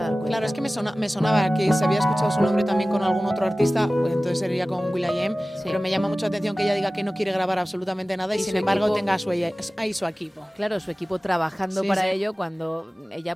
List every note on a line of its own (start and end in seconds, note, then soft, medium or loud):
0.00 1.22 A3 medium
0.00 1.25 G#4 medium
0.00 1.24 B4 medium
0.00 1.23 C#5 medium
0.00 1.25 D#5 loud
0.00 0.73 F#5 loud
1.21 1.66 D#3 medium
1.21 1.66 A3 medium
1.21 1.67 C#5 medium
1.25 1.68 F#5 medium
1.68 1.96 D#3 medium
1.68 1.97 A3 medium
1.68 1.83 C#5 medium
1.68 1.83 F#5 medium
1.83 1.99 G#5 medium
1.83 1.99 C#6 medium
2.00 2.12 F#5 medium
2.00 2.12 B5 medium
2.12 2.29 D#5 medium
2.12 2.28 A5 medium
2.30 2.58 C#5 medium
2.30 2.58 F#5 medium
2.40 3.53 G#3 medium
2.40 3.54 F#4 medium
2.40 3.55 C5 medium
2.40 3.29 E5 medium
2.71 2.99 G#5 medium
3.03 3.30 F#5 medium
3.31 3.58 E5 medium
3.60 4.02 C#3 medium
3.60 4.02 B3 medium
3.60 4.02 E4 medium
3.60 3.91 G#4 medium
3.90 4.82 B4 medium
4.78 5.09 C#5 medium
5.09 5.70 D#5 loud
5.68 5.99 C#5 medium
5.96 8.31 E3 medium
5.96 8.31 G#3 soft
5.96 8.31 D4 medium
5.96 6.59 D5 loud
6.57 8.02 F#5 medium
8.34 8.65 A4 medium
8.63 10.68 A2 medium
8.63 10.69 G#3 medium
8.63 10.69 C#4 medium
8.63 9.19 B4 loud
9.52 10.45 C#5 medium
10.42 10.74 E5 loud
10.72 11.14 D#3 medium
10.72 11.14 F#3 soft
10.72 11.15 C#4 medium
10.72 11.03 F#5 loud
11.01 11.33 F5 loud
11.31 11.45 D#5 medium
11.61 11.93 C#5 medium
11.92 12.77 G#2 medium
11.92 12.78 F#3 soft
11.92 12.78 C4 medium
11.92 12.48 C5 medium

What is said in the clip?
dar cuenta. Claro, es que me, sona- me sonaba que se había escuchado su nombre también con algún otro artista, pues entonces sería con Will.i.am, Sí. pero me llama mucho la atención que ella diga que no quiere grabar absolutamente nada y, Y sin embargo equipo- tenga a su, ahí su equipo. Claro, su equipo trabajando Sí, para sí. ello cuando ella